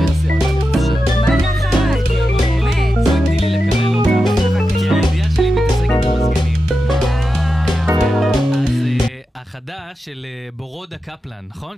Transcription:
0.07 D#2, kick, ride
0.30 E4
0.40 C#2 G4, kick, snare, hi-hat pedal, ride
0.61 A4, ride
0.73 B1 D#3 G3 C#4 E4 A#4, kick, ride
0.95 C#5
1.06 A#1 D5, kick, snare, hi-hat pedal, ride
1.27 D#3 G3 C#4 E4 E5, ride
1.39 G1, kick, ride
1.44 D#5
1.62 D5
1.72 G#1 D#3 G3 C#4 E4, kick, snare, hi-hat pedal, ride
1.76 C#5
1.93 B4, ride
2.05 A#1, kick, ride
2.10 A#4
2.29 G4
2.39 B1, kick, snare, hi-hat pedal, ride
2.43 E4
2.62 G#4
2.72 A#1, kick, ride
2.77 G4
2.96 A#3
3.05 D#2 D#3 G3 C#4 E4, kick, snare, hi-hat pedal, ride
3.26 E4, ride
3.38 G2 D#4, kick, ride
3.61 E4
3.71 A#2 G4, kick, snare, hi-hat pedal, ride
3.94 G#4
4.04 G#2 F#3 B3 D#4 F#4, kick, ride
4.25 G#4, snare
4.37 F#2 B4, kick, snare, hi-hat pedal, ride
4.60 A4
4.69 G2, kick, ride
4.75 A#4
4.90 D#3 G3 C#4 E4 D#5
5.03 D#2, kick, snare, hi-hat pedal, ride
5.23 ride
5.36 G#1 F#4, kick, ride
5.57 A#4
5.69 A#1 G#4, kick, snare, hi-hat pedal, ride
5.89 G#3 B3 D#4 F#4 A#4
6.02 B1, kick, ride
6.35 D#2, kick, snare, hi-hat pedal, ride
6.55 ride
6.68 C#2 B4, kick, ride
6.89 C#5, snare
7.01 B1 B4, kick, snare, hi-hat pedal, ride
7.22 ride
7.35 D#2, kick, ride
7.67 E2, kick, snare, hi-hat pedal, ride
7.87 G#3 B3 D#4 F#4 A#4, ride
8.01 G#2 B4, kick, ride
8.22 D#5
8.33 C#3 C#5, kick, snare, hi-hat pedal, ride
8.53 ride
8.66 B2, kick, ride
8.99 A#2, kick, snare, hi-hat pedal, ride

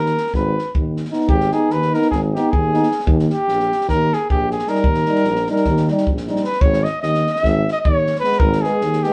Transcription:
Already playing: D#2 A#4
0.06 snare
0.17 snare
0.27 snare
0.34 G#1 B4, kick, snare
0.59 snare
0.75 D#2, kick
0.97 snare
1.05 snare
1.11 B3 D#4, snare
1.21 snare
1.28 G#1 G4, kick
1.40 snare
1.52 B3 D#4 G#4, snare
1.70 D#2 B4, snare
1.82 snare
1.93 B3 D#4 A#4, snare
2.02 snare
2.11 G#1 G#4, kick, snare
2.34 B3 D#4 G4, snare
2.50 D#2 G#4, kick
2.74 B3 D#4, snare
2.83 snare
2.91 snare
3.00 snare
3.06 D#2, kick
3.19 snare
3.30 G4, snare
3.47 A#1, snare
3.60 snare
3.72 snare
3.81 snare
3.88 D#2 A#4, kick, snare
4.13 G#4, snare
4.30 A#1 G4, kick
4.51 G#4, snare
4.59 snare
4.67 G3 D#4 A#4, snare
4.75 snare
4.83 D#2, kick
4.94 snare
5.06 G3 D#4, snare
5.15 snare
5.24 A#1, snare
5.36 snare
5.47 G3 D#4, snare
5.51 A#4
5.56 snare
5.64 D#2, kick, snare
5.77 snare
5.88 G3 D#4, snare
5.98 snare
6.07 A#1, kick
6.17 snare
6.27 G3 D#4, snare
6.36 snare
6.44 B4, snare
6.52 snare
6.61 G#1 C#5, kick
6.73 snare
6.84 D#5, snare
7.02 D#2 D#5, snare
7.14 snare
7.27 snare
7.32 D#5, snare
7.43 G#1 E5, kick, snare
7.68 snare
7.72 D#5
7.81 D#2 C#5, kick
8.07 snare
8.16 snare
8.20 G#3 B3 B4
8.24 snare
8.32 snare
8.39 G#1 A#4, kick
8.53 snare
8.62 G#3 B3 G#4, snare
8.81 D#2, snare
8.93 snare
9.03 G#3 B3 G4, snare

